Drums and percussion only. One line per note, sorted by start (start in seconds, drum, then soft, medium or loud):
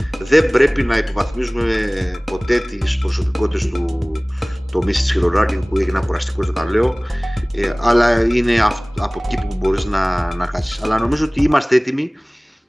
0.00 kick loud
0.00 closed hi-hat medium
0.14 cross-stick loud
0.14 closed hi-hat medium
0.14 high woodblock medium
0.27 closed hi-hat soft
0.40 kick loud
0.40 closed hi-hat medium
0.40 high woodblock medium
0.49 closed hi-hat medium
0.54 closed hi-hat medium
0.58 closed hi-hat medium
0.67 closed hi-hat medium
0.80 kick loud
0.80 closed hi-hat soft
0.80 high woodblock medium
0.94 closed hi-hat medium
1.07 closed hi-hat medium
1.07 high woodblock medium
1.21 kick loud
1.21 cross-stick loud
1.21 closed hi-hat medium
1.34 closed hi-hat soft
1.47 closed hi-hat medium
1.47 high woodblock medium
1.61 kick loud
1.61 closed hi-hat medium
1.74 closed hi-hat soft
1.74 high woodblock medium
1.79 closed hi-hat soft
1.83 closed hi-hat soft
1.88 closed hi-hat medium
1.92 closed hi-hat medium
1.97 closed hi-hat medium
2.01 kick loud
2.01 closed hi-hat medium
2.14 closed hi-hat medium
2.14 high woodblock medium
2.28 cross-stick loud
2.28 closed hi-hat medium
2.41 kick loud
2.41 closed hi-hat soft
2.41 high woodblock soft
2.45 high woodblock soft
2.48 high woodblock soft
2.51 closed hi-hat medium
2.51 high woodblock medium
2.55 high woodblock medium
2.58 high woodblock medium
2.61 high woodblock medium
2.65 closed hi-hat medium
2.65 high woodblock medium
2.81 kick loud
2.81 closed hi-hat medium
2.81 high woodblock medium
3.02 high woodblock medium
3.08 closed hi-hat medium
3.22 kick loud
3.22 closed hi-hat medium
3.35 cross-stick loud
3.35 closed hi-hat medium
3.42 closed hi-hat soft
3.62 kick loud
3.62 closed hi-hat medium
3.75 cross-stick medium
3.75 closed hi-hat medium
3.75 high woodblock medium
3.89 closed hi-hat medium
4.02 kick loud
4.02 closed hi-hat soft
4.15 closed hi-hat medium
4.15 high woodblock soft
4.29 closed hi-hat soft
4.38 closed hi-hat soft
4.42 kick loud
4.42 cross-stick loud
4.42 closed hi-hat medium
4.42 high woodblock medium
4.47 closed hi-hat soft
4.56 closed hi-hat soft
4.69 closed hi-hat medium
4.82 kick loud
4.82 closed hi-hat medium
4.82 high woodblock medium
4.96 closed hi-hat medium
5.09 closed hi-hat soft
5.09 high woodblock medium
5.22 kick loud
5.22 closed hi-hat medium
5.36 closed hi-hat medium
5.49 cross-stick loud
5.49 closed hi-hat medium
5.49 high woodblock medium
5.63 kick loud
5.63 closed hi-hat soft
5.76 cross-stick soft
5.76 closed hi-hat medium
5.76 high woodblock medium
5.83 cross-stick soft
5.89 cross-stick soft
5.89 closed hi-hat medium
5.96 cross-stick medium
6.03 kick loud
6.03 closed hi-hat medium
6.16 closed hi-hat soft
6.16 high woodblock soft
6.30 closed hi-hat medium
6.43 kick loud
6.43 closed hi-hat medium
6.43 high woodblock medium
6.56 cross-stick loud
6.56 closed hi-hat medium
6.70 closed hi-hat soft
6.83 kick loud
6.83 closed hi-hat medium
6.83 high woodblock soft
6.88 high woodblock soft
6.92 high woodblock soft
6.97 high woodblock soft
7.01 high woodblock soft
7.06 high woodblock soft
7.10 closed hi-hat medium
7.23 closed hi-hat soft
7.23 cowbell medium
7.37 kick loud
7.37 closed hi-hat medium
7.37 high woodblock medium
7.50 closed hi-hat medium
7.64 cross-stick loud
7.64 closed hi-hat medium
7.64 high woodblock medium
7.77 closed hi-hat soft
7.90 cross-stick medium
7.90 closed hi-hat medium
8.04 closed hi-hat soft
8.04 high woodblock soft
8.07 closed hi-hat soft
8.11 closed hi-hat soft
8.14 kick loud
8.14 closed hi-hat soft
8.17 closed hi-hat medium
8.24 closed hi-hat soft
8.27 closed hi-hat soft
8.31 closed hi-hat soft
8.31 high woodblock medium
8.44 closed hi-hat medium
8.48 closed hi-hat medium
8.53 closed hi-hat soft
8.57 kick loud
8.57 closed hi-hat soft
8.62 closed hi-hat soft
8.66 closed hi-hat soft
8.71 cross-stick loud
8.71 closed hi-hat medium
8.84 closed hi-hat soft
8.98 kick loud
8.98 closed hi-hat medium
8.98 high woodblock medium
9.11 closed hi-hat soft
9.11 cowbell soft
9.15 cowbell soft
9.20 cowbell medium
9.24 closed hi-hat medium
9.24 cowbell medium
9.29 cowbell medium
9.33 cowbell medium
9.38 kick loud
9.38 closed hi-hat soft
9.38 cowbell loud
9.38 high woodblock medium
9.51 closed hi-hat medium
9.65 closed hi-hat medium
9.65 high woodblock medium
9.78 kick loud
9.78 cross-stick loud
9.78 closed hi-hat medium
9.91 closed hi-hat soft
10.05 closed hi-hat medium
10.18 kick loud
10.18 closed hi-hat medium
10.31 closed hi-hat medium
10.31 high woodblock medium
10.45 closed hi-hat soft
10.58 kick loud
10.58 closed hi-hat soft
10.62 closed hi-hat soft
10.65 closed hi-hat soft
10.68 closed hi-hat soft
10.72 closed hi-hat medium
10.72 high woodblock medium
10.75 closed hi-hat medium
10.78 closed hi-hat medium
10.82 cross-stick loud
10.82 closed hi-hat medium
10.85 closed hi-hat medium
10.98 closed hi-hat soft
10.98 high woodblock medium
11.05 kick loud
11.12 closed hi-hat medium
11.25 closed hi-hat soft
11.39 kick loud
11.39 closed hi-hat medium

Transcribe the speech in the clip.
δεν πρέπει να υποβαθμίζουμε ποτέ τις προσωπικότητες του το Μίσης και που έγινε κουραστικό, δεν τα λέω, ε, αλλά είναι από εκεί που μπορείς να, να χάσεις. Αλλά νομίζω ότι είμαστε έτοιμοι